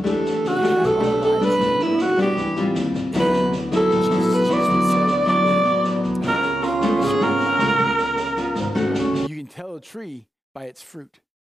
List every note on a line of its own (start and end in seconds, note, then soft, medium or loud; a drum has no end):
0.03 0.78 E2 medium
0.03 0.80 E3 medium
0.03 0.59 A3 medium
0.03 0.59 D4 medium
0.03 0.60 G4 medium
0.03 kick medium
0.03 cross-stick medium
0.03 snare soft
0.08 0.49 A4 medium
0.25 snare soft
0.45 0.87 F#4 medium
0.45 snare soft
0.63 0.98 A3 medium
0.63 0.98 D4 medium
0.63 0.98 G4 medium
0.63 kick soft
0.63 cross-stick medium
0.63 snare soft
0.81 1.00 B1 medium
0.81 1.57 B2 medium
0.81 kick medium
0.81 snare soft
0.85 1.22 A4 loud
1.00 1.37 B1 medium
1.00 1.36 A3 medium
1.00 1.36 D4 medium
1.00 1.36 G4 medium
1.00 snare soft
1.21 1.46 A4 medium
1.21 snare soft
1.40 1.49 E2 medium
1.40 2.14 G3 soft
1.40 2.14 B3 medium
1.40 2.15 D4 medium
1.40 kick soft
1.40 cross-stick medium
1.40 snare soft
1.45 1.84 B4 loud
1.59 2.33 A1 medium
1.59 2.35 A2 medium
1.59 kick medium
1.59 snare soft
1.79 2.03 E4 medium
1.79 snare soft
1.98 2.19 F#4 medium
1.98 cross-stick medium
1.98 snare soft
2.17 2.53 G3 soft
2.17 2.53 B3 medium
2.17 2.54 D4 medium
2.17 kick soft
2.17 snare soft
2.22 2.67 G4 medium
2.36 2.55 E2 medium
2.36 2.74 E3 medium
2.36 kick medium
2.36 snare soft
2.56 2.74 A1 medium
2.56 3.12 G3 medium
2.56 3.12 C4 medium
2.56 3.12 F4 medium
2.56 snare soft
2.75 2.94 D#2 loud
2.75 cross-stick medium
2.75 snare soft
2.94 3.03 A1 medium
2.94 kick soft
2.94 snare soft
3.13 3.87 D2 medium
3.13 3.90 D3 medium
3.13 3.53 F#3 medium
3.13 6.20 B3 medium
3.13 3.53 B3 medium
3.13 3.53 E4 medium
3.13 kick medium
3.13 cross-stick medium
3.13 snare soft
3.19 3.53 B4 medium
3.33 snare soft
3.52 snare soft
3.71 4.08 F#3 medium
3.71 4.08 B3 medium
3.71 4.08 E4 medium
3.71 kick soft
3.71 cross-stick medium
3.71 snare soft
3.76 4.36 A4 loud
3.90 4.09 A1 medium
3.90 4.67 A2 medium
3.90 kick medium
3.90 snare soft
4.10 4.47 A1 medium
4.10 4.46 F#3 medium
4.10 4.47 B3 medium
4.10 4.47 E4 medium
4.10 snare soft
4.31 4.55 B4 medium
4.31 snare soft
4.49 4.58 D2 medium
4.49 4.66 F#3 medium
4.49 4.66 B3 medium
4.49 4.66 E4 medium
4.49 kick soft
4.49 cross-stick medium
4.49 snare soft
4.53 5.29 D5 loud
4.67 5.42 D2 medium
4.67 5.43 D3 medium
4.67 5.07 F#3 medium
4.67 5.07 B3 medium
4.67 5.07 E4 medium
4.67 kick medium
4.67 snare soft
4.88 snare soft
5.07 cross-stick medium
5.07 snare soft
5.25 5.62 F#3 medium
5.25 5.62 B3 medium
5.25 5.62 E4 medium
5.25 kick soft
5.25 snare soft
5.29 6.02 D5 loud
5.45 5.64 A1 medium
5.45 6.22 A2 medium
5.45 kick medium
5.45 snare soft
5.64 6.02 A1 medium
5.64 6.20 F#3 medium
5.64 6.20 B3 medium
5.64 6.20 E4 medium
5.64 snare soft
5.84 cross-stick medium
5.84 snare soft
6.03 6.13 D2 medium
6.03 kick soft
6.03 snare soft
6.22 6.97 C#2 medium
6.22 6.99 C#3 medium
6.22 6.79 B3 medium
6.22 8.63 C#4 loud
6.22 6.79 F4 medium
6.22 kick medium
6.22 cross-stick medium
6.22 snare soft
6.28 6.65 A#4 medium
6.42 snare soft
6.62 7.05 F4 medium
6.62 snare soft
6.81 7.18 A3 medium
6.81 7.18 B3 medium
6.81 7.18 F4 medium
6.81 kick soft
6.81 cross-stick medium
6.81 snare soft
7.00 7.19 G#1 medium
7.00 7.25 G#4 medium
7.00 kick medium
7.00 snare soft
7.19 7.56 G#1 medium
7.19 7.56 B3 medium
7.19 7.57 F4 medium
7.19 8.96 A#4 loud
7.19 snare soft
7.40 snare soft
7.58 7.68 C#2 medium
7.58 7.77 A3 medium
7.58 7.77 B3 medium
7.58 7.77 F4 medium
7.58 kick soft
7.58 cross-stick medium
7.58 snare soft
7.78 8.52 C#2 medium
7.78 8.54 C#3 medium
7.78 8.17 B3 medium
7.78 8.18 F4 medium
7.78 kick medium
7.78 snare soft
7.98 snare soft
8.16 cross-stick medium
8.16 snare soft
8.36 8.72 B3 medium
8.36 8.73 F4 medium
8.36 kick soft
8.36 snare soft
8.55 8.74 G#1 medium
8.55 8.92 G#2 soft
8.55 kick medium
8.55 snare soft
8.75 8.93 G#1 medium
8.75 9.27 A3 medium
8.75 9.27 C#4 medium
8.75 9.27 F#4 medium
8.75 snare soft
8.93 9.13 D2 medium
8.93 9.27 C#4 medium
8.93 cross-stick soft
8.93 snare soft
9.14 9.23 D2 medium
9.14 kick soft
9.14 snare soft